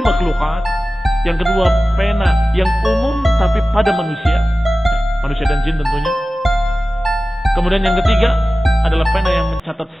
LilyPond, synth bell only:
\new Staff \with { instrumentName = "Synth bell" } { \time 4/4 \key d \minor \tempo 4 = 150 <f'' f'''>4. <a'' a'''>4 <g'' g'''>4 <f'' f'''>8 | <e'' e'''>4. <g'' g'''>8 r8 <a'' a'''>8 <cis'' cis'''>4 | <e'' e'''>4. <g'' g'''>4 <f'' f'''>4 <e'' e'''>8 | <f'' f'''>4. <g'' g'''>8 r8 <a'' a'''>8 <c'' c'''>4 |
<f'' f'''>4. <a'' a'''>4 <g'' g'''>4 <f'' f'''>8 | <e'' e'''>4. <g'' g'''>8 r8 <a'' a'''>8 <cis'' cis'''>4 | }